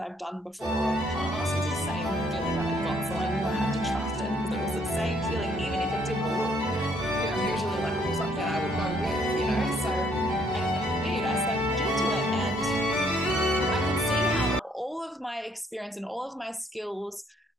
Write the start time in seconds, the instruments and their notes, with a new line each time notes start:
0.59 harpsichord A3 F#4 D5, violin section A5
0.63 harpsichord D2, double bass section D2, cello section D2, cello A3, viola section F#4, violin section A5
0.99 double bass section E1, harpsichord E2, cello section E2, cello B3, violin section B5
1.17 cello C#4, violin section C#6
1.34 double bass section F#1, harpsichord F#2, cello section F#2, viola section D4, cello D4, violin section D6
1.69 double bass section E1, harpsichord E2, cello section E2, cello B3, violin section B5
1.88 cello A3, violin section A5
2.01 harpsichord B3 E4 E5
2.05 harpsichord D2, cello section D2, double bass section D2, cello G3, viola section E4, violin section G5
2.40 double bass section E1, harpsichord E2, cello section E2, cello B3, violin section B5
2.59 cello A3, violin section A5
2.76 double bass section C#2, cello section C#2, harpsichord C#2, cello G3, violin section G5
3.10 double bass section D2, cello section D2, harpsichord D2, cello F#3, violin section F#5
3.28 cello G3, violin section G5
3.42 harpsichord A3 E4 E5
3.46 double bass section C#2, cello section C#2, harpsichord C#2, cello A3, viola section E4, violin section A5
3.81 cello section C2, double bass section C2, harpsichord C2, cello G3, violin section G5
4.00 cello B3, violin section B5
4.16 cello section C#2, double bass section C#2, harpsichord C#2, cello A3, viola section F#4, violin section A5
4.51 double bass section D2, harpsichord D2, cello section D2, cello G3, violin section G5
4.70 cello F#3, violin section F#5
4.87 double bass section E1, cello section E2, harpsichord E2, cello E3, viola section E4, violin section E5
5.22 cello section D2, double bass section D2, harpsichord D2, cello A3, violin section A5
5.39 cello G3, violin section G5
5.55 cello section C2, double bass section C2, harpsichord C2, cello F#3, viola section A4, violin section F#5
5.91 cello section C#2, double bass section C#2, harpsichord C#2, cello G3, violin section G5
6.09 cello A3, violin section A5
6.24 double bass section D2, harpsichord A3 F#4 D5, violin section A5
6.28 cello section D2, harpsichord D2, cello A3, violin section A5
6.61 double bass section F#1, harpsichord F#2, cello section F#2, cello B3, violin section B5
6.79 cello C#4, violin section C#6
6.97 double bass section A1, harpsichord A2, cello section A2, cello D4, viola section F#4, violin section D6
7.33 double bass section F#1, harpsichord F#2, cello section F#2, cello B3, violin section B5
7.50 cello A3, violin section A5
7.64 double bass section D2, harpsichord B3 G4 D5, viola section G4, violin section G5
7.68 cello section D2, harpsichord D2, cello G3, violin section G5
8.02 double bass section E1, cello section E2, harpsichord E2, cello B3, violin section B5
8.20 cello A3, violin section A5
8.37 double bass section F#1, cello section F#2, harpsichord F#2, cello G3, viola section D4, violin section G5
8.72 double bass section E1, cello section E2, harpsichord E2, cello F#3, violin section F#5
8.90 cello G3, violin section G5
9.03 harpsichord A3 F#4 D5, violin section B5
9.08 cello section D2, double bass section D2, harpsichord D2, cello B3, viola section F#4, violin section B5
9.42 cello section C#2, harpsichord C#2, double bass section C#2, cello A3, violin section A5
9.60 cello C#4, violin section C#6
9.77 double bass section D2, cello section D2, harpsichord D2, cello B3, viola section F#4, violin section B5
10.12 double bass section E1, harpsichord E2, cello section E2, cello A3, violin section A5
10.30 cello G3, violin section G5
10.47 double bass section F#1, harpsichord F#2, cello section F#2, cello F#3, viola section A4, violin section F#5
10.82 double bass section E1, harpsichord E2, cello section E2, cello B3, violin section B5
11.00 cello A3, violin section A5
11.17 harpsichord D2, double bass section D2, cello section D2, cello G3, violin section G5
11.52 double bass section C2, cello section C2, harpsichord C2, cello A3, violin section A5
11.70 cello B3, violin section B5
11.84 harpsichord A3 G4 E5, violin section C#6
11.88 double bass section C#2, cello section C#2, harpsichord C#2, cello C#4
12.22 double bass section F#1, cello section F#2, harpsichord F#2, cello A3, violin section A5
12.39 cello B3, violin section B5
12.57 double bass section A1, harpsichord A2, cello section A2, cello C#4, viola section A4, violin section C#6
12.92 double bass section F#1, cello section F#2, harpsichord F#2, cello D4, violin section D6
13.09 cello E4, violin section E6
13.24 double bass section D2, harpsichord A3 F#4 D5, cello F#4, violin section F#6
13.28 cello section D2, harpsichord D2
13.61 double bass section F#1, harpsichord F#2, cello section F#2, cello B3, violin section B5
13.79 cello C#4, violin section C#6
13.97 double bass section A1, cello section A2, harpsichord A2, cello D4, violin section D6
14.31 double bass section B1, cello section B2, harpsichord B2, cello E4, violin section E6
14.49 cello D4, violin section D6